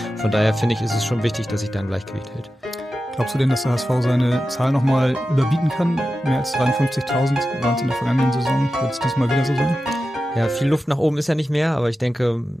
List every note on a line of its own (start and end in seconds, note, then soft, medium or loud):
0.00 0.33 A#2 medium
0.00 0.30 F3 medium
0.00 0.30 C#4 soft
0.00 0.31 F4 soft
0.04 0.19 C#5 medium
0.19 0.34 F5 medium
0.33 0.89 D#3 medium
0.33 0.87 G#3 soft
0.33 0.88 C4 soft
0.33 0.88 D#4 soft
0.33 0.48 D#5 medium
0.47 0.62 G5 medium
0.61 0.76 G#5 medium
0.76 0.91 G5 medium
0.90 1.47 D#3 medium
0.90 1.44 G3 soft
0.90 1.45 C#4 soft
0.90 1.45 D#4 soft
0.90 1.16 F5 medium
1.19 1.34 D#5 medium
1.34 1.49 C#5 medium
1.48 2.05 G#2 medium
1.48 2.00 C5 medium
2.07 2.48 G#3 soft
2.07 2.48 C4 soft
2.07 2.49 D#4 soft
2.63 2.78 G#3 medium
2.63 2.91 G#4 medium
2.63 2.92 D#5 medium
2.79 2.94 D#4 soft
2.92 3.08 G#4 soft
2.92 3.19 A#4 medium
2.92 3.18 G5 medium
3.07 3.21 C4 soft
3.21 3.35 G#3 medium
3.21 3.48 C#5 medium
3.21 3.38 G#5 medium
3.36 3.50 C#4 soft
3.49 3.65 F4 soft
3.49 3.76 G#4 medium
3.49 3.75 F5 medium
3.64 3.78 A#3 soft
3.76 3.91 G3 medium
3.76 4.04 G4 medium
3.76 3.93 D#5 medium
3.92 4.06 C#4 medium
4.04 4.19 D#4 medium
4.04 4.31 F4 medium
4.04 4.21 C#5 medium
4.19 4.34 A#3 soft
4.32 4.46 G3 medium
4.32 4.85 G4 medium
4.32 4.84 D#5 medium
4.47 4.61 C#4 soft
4.61 4.75 D#4 medium
4.75 4.89 A#3 soft
4.87 5.02 G#3 medium
4.87 5.14 C5 medium
4.87 5.13 G#5 medium
5.03 5.17 C4 medium
5.15 5.31 D#4 medium
5.15 5.42 D#5 medium
5.15 5.43 C6 medium
5.30 5.44 G#3 medium
5.42 5.57 D#3 medium
5.42 5.69 G5 medium
5.42 5.67 C#6 loud
5.57 5.72 D#4 medium
5.70 5.86 G4 medium
5.70 5.97 C#5 medium
5.70 5.99 A#5 loud
5.85 5.99 A#3 medium
5.97 6.12 G#3 medium
5.97 6.25 C5 medium
5.97 6.15 G#5 medium
6.13 6.28 D#4 medium
6.26 6.41 G#4 medium
6.26 6.53 A#4 medium
6.26 6.54 G5 loud
6.41 6.55 C4 medium
6.54 6.68 G#3 medium
6.54 6.61 G#5 loud
6.61 6.68 G5 medium
6.66 6.83 D#4 medium
6.66 7.06 C5 medium
6.66 7.09 G#5 loud
6.82 6.96 G#4 medium
6.96 7.10 C4 medium
7.09 7.23 C#3 medium
7.09 7.36 G#4 medium
7.09 7.37 F5 loud
7.23 7.38 C#4 medium
7.36 7.52 F4 medium
7.36 7.63 C5 medium
7.36 7.64 G#5 loud
7.50 7.64 G#3 medium
7.62 7.78 A#3 medium
7.62 7.90 F5 medium
7.62 7.88 C#6 loud
7.78 7.92 F4 medium
7.90 8.06 A#4 medium
7.90 8.17 C#5 medium
7.90 8.16 A#5 loud
8.05 8.19 C#4 medium
8.18 8.32 A#3 medium
8.18 8.45 A#4 medium
8.18 8.46 G5 loud
8.33 8.48 G4 medium
8.45 8.61 A#4 medium
8.45 8.73 C#5 medium
8.45 8.74 A#5 loud
8.61 8.75 C#4 medium
8.73 8.88 C4 medium
8.73 9.00 E5 medium
8.73 9.02 C#6 loud
8.89 9.03 E4 medium
9.01 9.17 A#4 medium
9.01 9.28 C#5 medium
9.01 9.29 A#5 loud
9.16 9.29 C#4 medium
9.29 9.44 C#4 medium
9.29 9.56 G#4 medium
9.29 9.58 F5 loud
9.44 9.59 F4 medium
9.58 9.73 G#4 medium
9.58 9.85 C5 medium
9.58 9.86 G#5 loud
9.73 9.87 C#4 medium
9.86 10.01 A#3 medium
9.86 10.14 C#5 medium
9.86 10.15 A#5 loud
10.02 10.16 G4 medium
10.14 10.30 C#4 medium
10.14 10.42 A#4 medium
10.14 10.41 G5 loud
10.29 10.44 G4 medium
10.42 10.58 C4 medium
10.42 10.57 F4 medium
10.42 10.76 C5 medium
10.58 10.73 F4 medium
10.73 10.76 G#4 medium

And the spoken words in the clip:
Von daher finde ich, ist es schon wichtig, dass sich da ein Gleichgewicht hält. Glaubst du denn, dass der HSV seine Zahl nochmal überbieten kann? Mehr als 53.000 waren es in der vergangenen Saison. Wird es diesmal wieder so sein? Ja, viel Luft nach oben ist ja nicht mehr, aber ich denke,